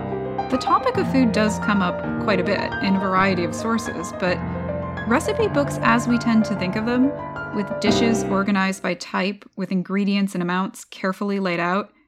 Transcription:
Already playing: C2
0.00 G2
0.12 G4
0.25 C5
0.38 G5
0.53 D#6
0.67 G5
0.81 C5
0.94 A#1
1.07 F2
1.22 A#4
1.35 D5
1.48 A#5
1.62 F6
1.76 A#5
1.89 D5
2.03 D#2
2.17 A#2
2.31 A#4
2.45 D#5
2.58 A#5
2.72 G6
2.86 A#5
3.01 D#5
3.16 G#1
3.30 D#2
3.44 C5
3.59 D#5
3.73 C6
3.86 G#6
3.99 C6
4.13 D#5
4.27 F1
4.41 C2
4.55 C5
4.69 D5
4.82 C6
4.97 G#6
5.11 C6
5.25 D5
5.39 G1
5.52 D2
5.66 C5
5.82 D5
5.95 C6
6.10 F6
6.26 C6
6.42 D5
6.56 G1
6.71 D2
6.88 B4
7.03 D5
7.19 B5
7.36 F6
7.53 B5
7.71 D5
7.86 C2 G2 G3 C4 D#4 G4

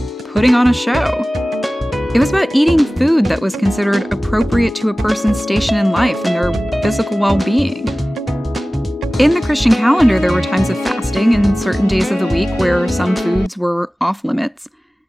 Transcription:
Already playing: C#4 D#4 F#4 A4
0.08 closed hi-hat
0.19 muted clean electric guitar stroke, closed hi-hat
0.37 C#2 A3 C#4 D#4 F#4 A4, kick, closed hi-hat
0.48 B4, snare, clap, closed hi-hat
0.65 D#2 B3, closed hi-hat
0.77 muted clean electric guitar stroke, closed hi-hat
0.94 B1 C#4, kick, snare, closed hi-hat
1.01 D5
1.05 D#5, muted clean electric guitar stroke, kick, closed hi-hat
1.23 closed hi-hat
1.35 B3 C#4 D#4 F#4 A4, kick, closed hi-hat
1.52 A3, closed hi-hat
1.64 C#5, snare, clap, closed hi-hat
1.81 B1, closed hi-hat
1.92 C#2 G#3 B3 D#4 F4 G#4 B4, kick, closed hi-hat
2.09 B1, closed hi-hat
2.21 C#2 C#4, kick, closed hi-hat
2.39 closed hi-hat
2.50 muted clean electric guitar stroke, closed hi-hat
2.67 E2 B3 C#4 D#4 F4 A#4, kick, closed hi-hat
2.75 B4, snare, clap, closed hi-hat
2.79 G#3
2.96 F2, muted clean electric guitar stroke, closed hi-hat
3.08 closed hi-hat
3.25 C#2 B3, kick, snare, closed hi-hat
3.36 muted clean electric guitar stroke, closed hi-hat
3.54 C#4, closed hi-hat
3.65 G#3 B3 D#4 F4 G#4, kick, closed hi-hat
3.82 closed hi-hat
3.94 B3, snare, clap, closed hi-hat
4.11 C#2, muted clean electric guitar stroke, kick, closed hi-hat
4.23 F#1, kick, closed hi-hat
4.41 F1 C#4, closed hi-hat
4.52 F#1 F#3 A3 C#4 E4 G#4, kick, closed hi-hat
4.69 closed hi-hat
4.81 muted clean electric guitar stroke, closed hi-hat
4.98 A1 A3 C#4 E4 G#4, kick, closed hi-hat
5.09 C#5, snare, clap, closed hi-hat
5.27 B1 B3, closed hi-hat
5.38 muted clean electric guitar stroke, closed hi-hat
5.56 F#1 C#4, kick, snare, closed hi-hat
5.67 E5, muted clean electric guitar stroke, kick, closed hi-hat
5.85 closed hi-hat
5.96 A3 B3 C#4 E4 G#4 C#5, kick, closed hi-hat
6.14 A3, closed hi-hat
6.25 E5, snare, clap, closed hi-hat
6.43 F#1, closed hi-hat
6.54 A1 F#3, kick, closed hi-hat
6.72 B1 D#5, closed hi-hat
6.83 C#2 B3 C#4 E4 G#4 E5, kick, closed hi-hat
7.01 snare, closed hi-hat
7.12 muted clean electric guitar stroke, closed hi-hat
7.29 E2 B3 C#4 E4 G#4, kick, closed hi-hat
7.40 B3, snare, clap, closed hi-hat
7.58 F#2, muted clean electric guitar stroke, closed hi-hat
7.70 open hi-hat
7.87 C#2 C#4, kick, snare, closed hi-hat
7.98 C#3, muted clean electric guitar stroke, kick, closed hi-hat
8.16 C#4, closed hi-hat
8.27 C#3 B3 D#4 E4 G#4, kick, closed hi-hat
8.45 C#2, closed hi-hat
8.56 B3, snare, clap, closed hi-hat
8.73 C#3, muted clean electric guitar stroke, kick, closed hi-hat
8.85 kick, closed hi-hat
9.02 A1 C#4, closed hi-hat
9.13 B1 A3 C#4 D#4 G#4 C#5 D#5 G#5, kick, closed hi-hat, crash, tambourine
9.31 snare
9.42 kick, closed hi-hat, tambourine
9.60 A1, closed hi-hat
9.71 B3, snare, clap, closed hi-hat, tambourine
10.00 B1 D#4, kick, closed hi-hat
10.17 closed hi-hat
10.29 D#2 C#4, closed hi-hat, tambourine
10.57 B2 A3 C#4 D#4 G#4, kick, closed hi-hat, tambourine
10.75 closed hi-hat
10.86 B3, muted fingered electric bass stroke, snare, clap, closed hi-hat, tambourine
11.04 B1
11.15 A3 C#4 D#4 A4, open hi-hat, tambourine
11.33 E1, closed hi-hat
11.44 F#1 A3 C#4 E4 G#4 E5 F#5, kick, closed hi-hat, tambourine
11.61 snare
11.72 kick, closed hi-hat, tambourine
11.90 E1, closed hi-hat
12.01 C#4, snare, clap, closed hi-hat, tambourine
12.30 F#1, kick, closed hi-hat
12.48 closed hi-hat
12.59 C#2 B3, kick, closed hi-hat, tambourine
12.88 F#2 A3 C#4 E4 G#4, kick, closed hi-hat, tambourine
13.05 A3, closed hi-hat
13.17 muted fingered electric bass stroke, snare, clap, closed hi-hat, tambourine
13.35 F#1

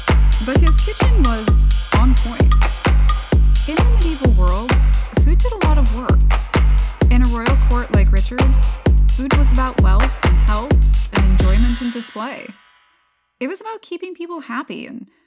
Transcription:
0.09 kick, clap, closed hi-hat, shaker
0.21 closed hi-hat
0.32 open hi-hat, ride, shaker
0.44 closed hi-hat, shaker
0.55 kick, closed hi-hat, ride, shaker
0.67 closed hi-hat, high woodblock, shaker
0.78 open hi-hat, ride, shaker
0.90 closed hi-hat, shaker
1.02 kick, clap, closed hi-hat, ride, shaker
1.13 closed hi-hat, shaker
1.25 open hi-hat, ride, high woodblock, shaker
1.36 closed hi-hat, shaker
1.48 kick, closed hi-hat, ride, high woodblock, shaker
1.59 closed hi-hat, shaker
1.71 open hi-hat, ride, shaker
1.82 closed hi-hat, shaker
1.94 kick, clap, closed hi-hat, ride, shaker
2.05 closed hi-hat
2.17 open hi-hat, ride, shaker
2.28 closed hi-hat, shaker
2.40 kick, closed hi-hat, ride, shaker
2.52 closed hi-hat, high woodblock, shaker
2.63 clap, open hi-hat, ride, shaker
2.75 closed hi-hat, shaker
2.86 kick, clap, closed hi-hat, ride, shaker
2.98 closed hi-hat, shaker
3.09 open hi-hat, ride, high woodblock, shaker
3.21 closed hi-hat, shaker
3.32 kick, closed hi-hat, ride, shaker
3.44 closed hi-hat, shaker
3.55 open hi-hat, ride, shaker
3.67 closed hi-hat, shaker
3.78 kick, clap, closed hi-hat, shaker
3.90 closed hi-hat
4.02 open hi-hat, ride, shaker
4.13 closed hi-hat, shaker
4.25 kick, closed hi-hat
4.36 closed hi-hat
4.48 open hi-hat
4.59 closed hi-hat
4.71 kick, clap, closed hi-hat
4.82 closed hi-hat
4.94 open hi-hat
5.05 closed hi-hat
5.17 kick, closed hi-hat
5.28 closed hi-hat
5.40 open hi-hat
5.51 closed hi-hat
5.63 kick, clap, closed hi-hat
5.74 closed hi-hat
5.86 open hi-hat
5.98 closed hi-hat
6.09 kick, closed hi-hat
6.21 closed hi-hat
6.32 clap, open hi-hat
6.44 closed hi-hat
6.55 kick, clap, closed hi-hat
6.67 closed hi-hat
6.78 open hi-hat
6.90 closed hi-hat
7.01 kick, closed hi-hat
7.13 closed hi-hat
7.25 open hi-hat
7.36 closed hi-hat
7.48 kick, clap, closed hi-hat
7.59 closed hi-hat
7.71 open hi-hat
7.82 closed hi-hat
7.94 kick, closed hi-hat
8.05 closed hi-hat
8.17 open hi-hat
8.28 closed hi-hat
8.40 kick, clap, closed hi-hat
8.51 closed hi-hat
8.63 open hi-hat
8.75 closed hi-hat
8.86 kick, closed hi-hat
8.98 closed hi-hat
9.09 open hi-hat
9.21 closed hi-hat
9.32 kick, clap, closed hi-hat
9.44 closed hi-hat
9.55 open hi-hat
9.67 closed hi-hat
9.78 kick, closed hi-hat
9.90 closed hi-hat
10.01 clap, open hi-hat
10.13 closed hi-hat
10.25 kick, clap, closed hi-hat
10.36 closed hi-hat
10.48 open hi-hat
10.59 closed hi-hat
10.71 kick, closed hi-hat
10.82 open hi-hat
10.94 open hi-hat
11.05 closed hi-hat
11.17 kick, clap, closed hi-hat
11.28 closed hi-hat
11.40 kick, crash

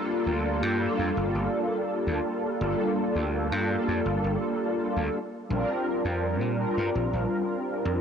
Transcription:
Already playing: G3 A#3 D4 F4 A4
0.26 D2
0.63 G2
0.79 G3 A#3 D4 F4 A4
0.99 F2
1.17 G1
1.35 G1
2.07 D2
2.60 G1 G3 A#3 D4 F4 A4
3.15 D2
3.52 G2
3.68 G3 A#3 D4 F4 A4
3.88 F2
4.06 G1
4.24 G1
4.96 D2
5.49 A#1 G3 C4 D4 F4 A#4
6.05 F2
6.41 A#2
6.57 G3 C4 D4 F4 A#4
6.77 G2
6.95 A#1
7.13 A#1
7.85 F2

